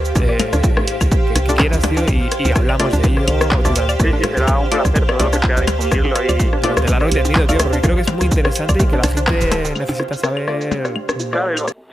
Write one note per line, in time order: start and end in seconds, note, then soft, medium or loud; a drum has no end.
0.00 0.13 D2 medium
0.00 11.72 G4 medium
0.00 11.72 C5 medium
0.00 11.72 F5 loud
0.05 cabasa soft
0.15 0.27 D2 loud
0.15 kick loud
0.15 cross-stick soft
0.15 percussion blips soft
0.15 cabasa medium
0.29 0.31 D5 medium
0.40 closed hi-hat loud
0.40 percussion blips medium
0.40 cabasa soft
0.40 claves medium
0.53 0.62 D2 medium
0.53 0.57 D4 medium
0.53 cross-stick soft
0.53 closed hi-hat soft
0.53 cabasa soft
0.63 0.68 F4 medium
0.63 kick loud
0.63 cabasa medium
0.77 0.81 A3 medium
0.77 cross-stick medium
0.77 percussion blips soft
0.88 closed hi-hat loud
1.01 1.10 D2 medium
1.01 kick medium
1.01 cross-stick soft
1.01 cabasa soft
1.01 claves medium
1.12 kick loud
1.12 cabasa soft
1.35 1.69 C2 medium
1.35 cross-stick soft
1.35 closed hi-hat loud
1.35 percussion blips soft
1.35 cabasa soft
1.49 1.55 A3 medium
1.49 1.53 D4 medium
1.49 1.55 F4 medium
1.49 1.55 D5 medium
1.49 cabasa soft
1.59 1.64 C4 medium
1.59 kick loud
1.59 cross-stick medium
1.59 clap loud
1.59 closed hi-hat soft
1.59 claves medium
1.73 2.05 D2 medium
1.73 1.77 E4 medium
1.73 cabasa soft
1.84 1.88 D4 medium
1.84 cross-stick soft
1.84 closed hi-hat loud
1.84 percussion blips medium
1.84 cabasa soft
1.97 2.01 D4 medium
1.97 percussion blips soft
1.97 cabasa soft
2.08 2.19 D2 loud
2.08 kick loud
2.08 cabasa medium
2.08 claves medium
2.32 cross-stick soft
2.32 closed hi-hat loud
2.32 cabasa soft
2.45 2.54 D2 medium
2.45 percussion blips soft
2.45 cabasa soft
2.56 kick loud
2.56 cross-stick medium
2.56 cabasa medium
2.69 2.71 D5 medium
2.69 claves medium
2.80 2.91 A3 medium
2.80 2.84 A3 medium
2.80 2.91 F4 medium
2.80 2.92 D5 loud
2.80 cross-stick soft
2.80 closed hi-hat medium
2.93 3.02 D2 medium
2.93 2.97 D4 medium
2.93 cabasa soft
3.04 3.08 F4 medium
3.04 kick loud
3.04 percussion blips soft
3.04 percussion blips medium
3.04 cabasa medium
3.17 cross-stick soft
3.28 3.61 C2 medium
3.28 closed hi-hat loud
3.28 cabasa soft
3.28 claves medium
3.41 cross-stick medium
3.41 cabasa soft
3.52 kick loud
3.52 clap loud
3.52 closed hi-hat soft
3.65 3.97 D2 medium
3.65 3.74 A3 medium
3.65 3.74 F4 medium
3.65 3.74 D5 medium
3.65 cross-stick soft
3.65 percussion blips soft
3.65 cabasa medium
3.76 closed hi-hat loud
3.76 cabasa soft
3.89 3.91 D5 medium
3.89 cabasa soft
3.89 claves medium
4.00 4.11 D2 loud
4.00 4.04 A3 medium
4.00 kick loud
4.00 cross-stick soft
4.00 cabasa medium
4.13 4.17 D4 medium
4.24 4.28 F4 medium
4.24 cross-stick medium
4.24 closed hi-hat medium
4.24 percussion blips soft
4.24 percussion blips medium
4.24 cabasa soft
4.37 4.46 D2 medium
4.37 cabasa soft
4.47 kick loud
4.47 cross-stick soft
4.47 cabasa medium
4.47 claves medium
4.71 4.79 A3 loud
4.71 4.79 F4 medium
4.71 4.79 D5 loud
4.71 closed hi-hat medium
4.85 4.94 D2 medium
4.85 kick medium
4.85 cross-stick soft
4.85 percussion blips soft
4.85 cabasa soft
4.96 kick loud
4.96 cabasa medium
5.09 5.11 D5 medium
5.09 cross-stick medium
5.09 claves medium
5.19 5.53 C2 medium
5.19 5.27 A3 loud
5.19 5.24 A3 medium
5.19 5.27 F4 medium
5.19 5.27 D5 loud
5.19 closed hi-hat medium
5.19 cabasa soft
5.33 5.37 D4 medium
5.33 cross-stick soft
5.33 cabasa soft
5.43 5.48 F4 medium
5.43 kick loud
5.43 clap loud
5.43 closed hi-hat soft
5.43 percussion blips soft
5.57 5.89 D2 medium
5.57 cabasa medium
5.67 cross-stick soft
5.67 closed hi-hat medium
5.67 percussion blips medium
5.67 cabasa medium
5.67 claves medium
5.81 cabasa soft
5.91 6.03 D2 loud
5.91 kick loud
5.91 cross-stick medium
5.91 cabasa medium
6.05 percussion blips soft
6.16 cross-stick soft
6.16 closed hi-hat medium
6.16 cabasa soft
6.29 6.38 D2 medium
6.29 6.31 D5 medium
6.29 cabasa soft
6.29 claves medium
6.39 6.44 A3 medium
6.39 kick loud
6.39 cabasa medium
6.53 6.57 D4 medium
6.53 cross-stick soft
6.63 6.75 A3 medium
6.63 6.68 F4 medium
6.63 6.75 F4 medium
6.63 6.75 D5 loud
6.63 closed hi-hat medium
6.63 percussion blips soft
6.77 6.86 D2 medium
6.77 cross-stick medium
6.77 cabasa soft
6.88 kick loud
6.88 percussion blips medium
6.88 cabasa medium
6.88 claves medium
7.01 cross-stick soft
7.11 7.45 C2 medium
7.11 closed hi-hat medium
7.11 cabasa soft
7.25 percussion blips soft
7.25 cabasa soft
7.35 kick loud
7.35 cross-stick soft
7.35 clap loud
7.35 closed hi-hat soft
7.49 7.81 D2 medium
7.49 7.58 A3 medium
7.49 7.58 F4 medium
7.49 7.51 D5 medium
7.49 7.58 D5 medium
7.49 cabasa medium
7.49 claves medium
7.59 7.64 A3 medium
7.59 cross-stick medium
7.59 closed hi-hat medium
7.59 cabasa medium
7.73 7.77 D4 medium
7.73 cabasa soft
7.83 7.95 D2 loud
7.83 7.88 F4 medium
7.83 kick loud
7.83 cross-stick soft
7.83 percussion blips soft
7.83 cabasa medium
8.07 closed hi-hat medium
8.07 percussion blips medium
8.07 cabasa soft
8.07 claves medium
8.21 8.30 D2 loud
8.21 cross-stick soft
8.21 closed hi-hat soft
8.21 cabasa soft
8.31 kick loud
8.31 cabasa medium
8.45 cross-stick medium
8.45 percussion blips soft
8.56 closed hi-hat medium
8.56 cabasa soft
8.69 8.78 D2 medium
8.69 8.71 D5 medium
8.69 kick medium
8.69 cross-stick soft
8.69 cabasa soft
8.69 claves medium
8.79 8.84 A3 medium
8.79 kick loud
8.79 cabasa medium
8.93 8.97 D4 medium
9.04 9.37 C2 medium
9.04 9.11 D4 medium
9.04 cross-stick soft
9.04 closed hi-hat medium
9.04 percussion blips soft
9.04 cabasa soft
9.17 9.19 D4 medium
9.17 cabasa soft
9.27 9.35 C4 loud
9.27 kick loud
9.27 cross-stick medium
9.27 clap loud
9.27 closed hi-hat soft
9.27 claves medium
9.41 9.73 D1 medium
9.41 cabasa medium
9.52 9.54 A4 loud
9.52 cross-stick soft
9.52 closed hi-hat medium
9.52 percussion blips loud
9.52 cabasa medium
9.65 percussion blips soft
9.65 cabasa soft
9.75 9.80 A3 medium
9.75 11.72 D4 medium
9.75 cabasa medium
9.75 claves medium
9.89 9.93 D4 medium
9.89 percussion blips medium
10.00 10.04 F4 medium
10.00 cross-stick soft
10.13 cabasa soft
10.23 cross-stick medium
10.23 cabasa medium
10.37 claves medium
10.47 10.59 A3 medium
10.47 10.59 F4 medium
10.47 10.59 D5 medium
10.47 cross-stick soft
10.61 cabasa soft
10.71 percussion blips medium
10.71 cabasa medium
10.85 10.87 D5 medium
10.85 cross-stick soft
10.85 cabasa soft
10.96 11.00 A3 medium
10.96 claves medium
11.09 11.13 D4 medium
11.09 cross-stick medium
11.09 cabasa soft
11.20 11.24 F4 medium
11.20 cabasa medium
11.33 11.42 A3 medium
11.33 11.42 F4 medium
11.33 11.42 D5 medium
11.33 cross-stick soft
11.57 cabasa soft
11.57 claves medium
11.68 cross-stick soft
11.68 cabasa medium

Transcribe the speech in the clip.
eh, que, que quieras, tío, y, y hablamos de ello durante, Sí, sí, será un placer todo lo que sea difundirlo y, durante largo y tendido, tío, porque creo que es muy interesante y que la gente necesita saber... mm, Claro,